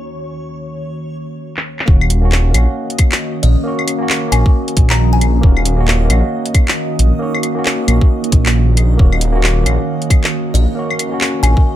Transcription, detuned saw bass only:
1.88 D#1
2.55 A#1
3.44 A#1
4.32 A#1
4.77 A#1
5.43 D#1
6.10 A#1
6.99 A#1
7.88 A#1
8.32 A#1
8.99 D#1
9.66 A#1
10.54 A#1
11.43 A#1

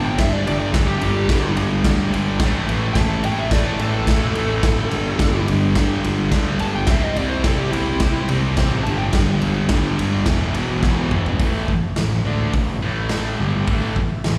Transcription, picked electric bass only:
Already playing: G1
0.19 G1
0.47 G1
0.74 G1
1.02 G1
1.29 G2
1.56 G1
1.84 D2
2.13 G1
2.39 A1
2.68 A1
2.95 A1
3.23 A1
3.51 A2
3.79 A1
4.07 E1
4.35 A1
4.63 G1
4.91 G1
5.19 G1
5.48 G1
5.76 G2
6.04 G1
6.31 D2
6.61 G1
6.87 C2
7.16 C2
7.44 C2
7.73 C2
8.00 C3
8.29 C2
8.57 A1
8.86 G1
9.13 G1
9.43 G1
9.69 G1
9.98 G1
10.26 E1
10.55 E1
10.82 B1
11.12 E1
11.39 A1
11.68 muted picked electric bass stroke
11.97 A1
12.25 D2
12.53 A1
12.82 A1
13.39 G1
13.68 A1
13.96 muted picked electric bass stroke
14.25 A1

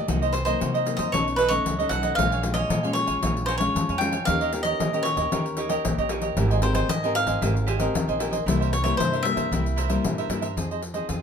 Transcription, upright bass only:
0.08 C2
0.61 C3
0.98 F#2
1.14 B1
1.66 C#2
1.90 B1
2.18 A#1
2.70 A#2
3.08 A#1
3.22 A#1
3.75 F2
3.89 F2
4.28 D#2
4.80 D#3
5.17 D#2
5.32 D#2
5.85 A#1
5.98 A#1
6.37 G#1
6.89 G#2
7.26 G#1
7.42 G#1
7.94 D#2
8.08 A#1
8.46 C2
8.99 C3
9.37 C2
9.52 C2
10.04 A#2
10.29 G2
10.57 F2
11.09 F2

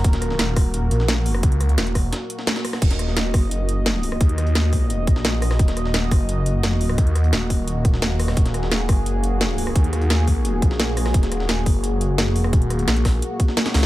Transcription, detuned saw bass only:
0.04 D#1
0.39 D#1
0.91 A#1
1.43 C#2
1.78 E1
2.82 D#1
3.17 D#1
3.34 F#1
4.21 D#2
5.07 A#1
5.59 D#1
5.94 D#1
6.11 F#1
6.98 D#2
7.33 D#1
8.37 D#1
8.72 D#1
8.89 F#1
9.76 D#2
10.62 A#1
11.14 D#1
11.49 D#1
11.66 F#1
12.26 F1
12.53 D#1
12.88 A#1
13.74 C#2

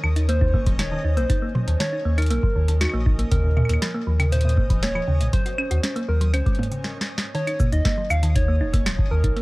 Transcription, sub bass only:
0.04 D#2
0.54 D#1
1.04 D#2
1.17 A#1
1.67 D#2
2.05 D#2
2.31 A#1
2.56 D#2
2.94 A#1
3.31 D#2
3.69 D#2
4.07 D#2
4.57 D#1
5.08 D#2
5.20 A#1
5.71 D#2
6.09 D#2
6.34 C#2
7.73 D#2
8.10 D#2
8.61 D#1
9.11 D#2
9.24 A#1

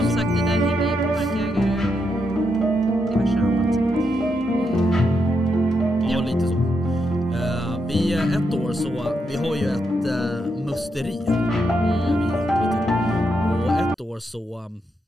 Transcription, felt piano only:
Already playing: F2 A3 F4 D5
0.00 A#1
0.27 F2
0.52 A3
0.78 F4
1.04 D5
1.30 A3
1.57 C2
1.83 G2
2.09 A#3
2.36 D#4
2.61 D#5
2.88 A#3
3.15 C2
3.41 G2
3.67 A#3
3.94 D#4
4.21 D#5
4.48 A#3
4.73 F2
4.99 C3
5.25 C4
5.53 F4
5.80 D#5
6.06 C4
6.31 F2
6.58 C3
6.85 C4
7.11 F4
7.40 D#5
7.66 C4
7.94 G2
8.22 D3
8.49 A#3
8.77 D#4
9.06 D5
9.34 A#3
9.60 G2
9.89 D4
10.18 A#3
10.44 D#4
10.72 D5
11.00 A#3
11.27 A#1
11.54 F2
11.69 F5
11.81 A3
12.06 D4
12.33 D5
12.49 G5
12.60 A3
12.87 A#1 A5
13.13 F2
13.41 A3
13.67 D4 G5

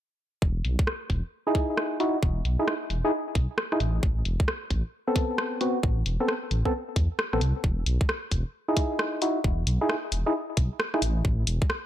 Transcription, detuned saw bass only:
0.42 E1
0.65 B1
1.10 E1
2.23 E1
2.45 B1
2.90 E1
3.35 B1
3.80 A1
4.03 A1
4.25 E1
4.71 A1
5.83 A1
6.06 E1
6.51 A1
6.96 E2
7.33 A1
7.41 C2
7.64 E1
7.86 B1
8.32 E1
9.44 E1
9.67 B1
10.12 E1
10.57 B1
11.02 A1
11.25 A1
11.47 E1

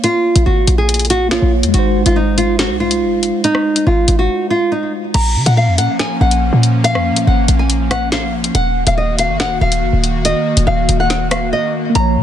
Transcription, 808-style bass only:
0.36 A#1
0.46 G#1
0.67 A#1
1.42 A#1
1.63 F2
1.74 G#1
2.06 G#1
2.70 C2
3.02 G#1
3.87 G#1
4.08 G#1
5.14 A#1
5.36 C#3
5.46 A#2
5.67 F2
5.78 A#2
6.21 A#1
6.53 A#2
6.95 F2
7.11 A#2
7.27 G#1
7.48 A#1
8.55 D#1
8.87 D#1
9.29 F#1
9.45 D#1
9.61 D#1
9.82 F#1
9.93 D#1
10.57 D#1
10.67 D#1
10.89 D#1
11.95 A#1
12.16 C#3

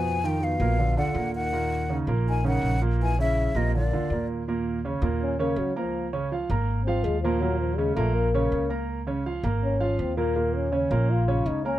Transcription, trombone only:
Already playing: F3
0.25 D#3
0.43 B2
0.98 D3
1.36 D#3
2.27 D#3
2.46 D#3
3.00 E3
3.20 C#3
3.57 C3
3.76 A#2
5.22 C#4
5.40 A#3
5.58 F#3
5.76 F3
6.85 C4
7.04 G#3
7.21 F3
7.40 F#3
7.59 F3
7.77 G#3
7.95 A3
8.14 A#3
9.63 C#4
10.00 C4
10.17 A#3
10.55 C#4
11.10 F4
11.48 D#4
11.65 C#4

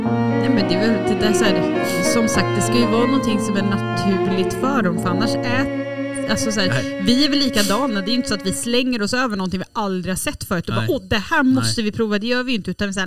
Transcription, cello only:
0.04 A#3
0.31 C#4
0.59 D#4
1.03 F#4
1.18 F4
1.46 D#4
1.75 F4
2.04 D#4
2.34 F4
2.82 D#4
2.97 C#4
3.28 C4
3.60 F4
4.95 C#4

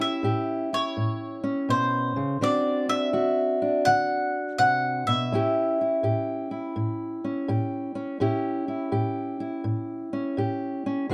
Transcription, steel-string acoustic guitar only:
Already playing: A2 C#4 G4
0.00 E4
0.23 A2 G4
0.73 E4
0.97 A2
1.44 C#4
1.69 B2
2.16 C#3
2.41 D3 C4 D4 F#4
2.89 D4
3.13 D3 F#4
3.62 D4
3.87 D3
4.59 C3
5.08 B2
5.32 A2 C#4 E4 G4
5.81 E4
6.03 A2 G4
6.51 E4
6.76 A2
7.24 C#4
7.48 A2 G4
7.95 C#4
8.20 A2 C#4 E4 G4
8.68 E4
8.92 A2 G4
9.40 E4
9.64 A2
10.13 C#4
10.37 A2 G4
10.86 C#4
11.09 D3 C4

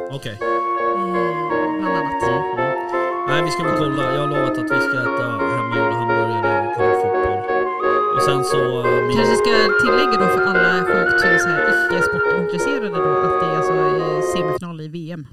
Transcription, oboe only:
0.41 C#5
0.76 C#5
1.14 C#5
1.50 C#5
1.85 C#5
2.22 C#5
2.57 A4
2.93 A4
3.28 A4
3.63 A4
4.00 A4
4.34 A4
4.71 A#4
5.05 A#4
5.39 A#4
5.72 A#4
6.09 A#4
6.43 A#4
6.79 C#5
7.14 C#5
7.48 C#5
7.82 C#5
8.16 C#5
8.50 C#5
8.84 C5
9.19 C5
9.53 C5
9.87 C5
10.20 C5
10.54 C5
10.87 A4
11.21 A4
11.56 A4
11.89 A#4
12.24 A#4
12.58 A#4
12.93 C#5
13.99 D#5

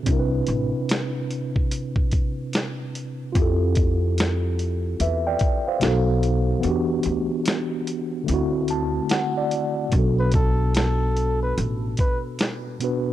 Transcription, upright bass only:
0.07 C2
0.48 A1
3.36 F2
5.00 E2
5.82 B1
6.64 E2
7.06 D2
8.29 D2
9.93 B1
11.58 A1

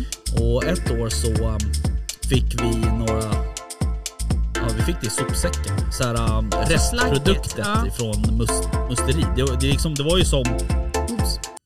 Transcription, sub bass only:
0.26 A1
1.11 D2
1.85 D2
2.23 A1
2.83 C2
3.08 D2
4.20 A1
5.29 D2
5.67 G2
5.78 D2
6.16 A1
6.76 C2
7.01 D2
8.13 A1
8.98 D2
9.71 D2
10.10 A1
10.70 C2
10.94 D2

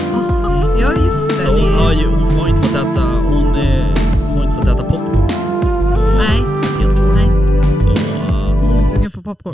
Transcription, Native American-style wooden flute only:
Already playing: F4
0.62 A4
1.62 G4
1.96 E4
4.97 E4
5.30 F4
5.96 A4
6.29 G4
6.95 G4

